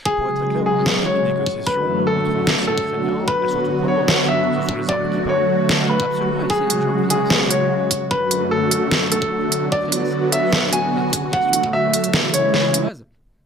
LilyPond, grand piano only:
\new Staff \with { instrumentName = "Grand piano" } { \time 4/4 \key fis \minor \tempo 4 = 149 gis'4. gis'8. r16 cis''4. | b'8. r16 a'4. a'4. | b'4. cis''8. r16 e''4. | d''8. r16 cis''4. b'4. |
gis'4. gis'8. r16 cis''4. | b'8. r16 a'4. a'4. | d''4. e''8. r16 gis''4. | fis''8. r16 e''4. cis''4. | }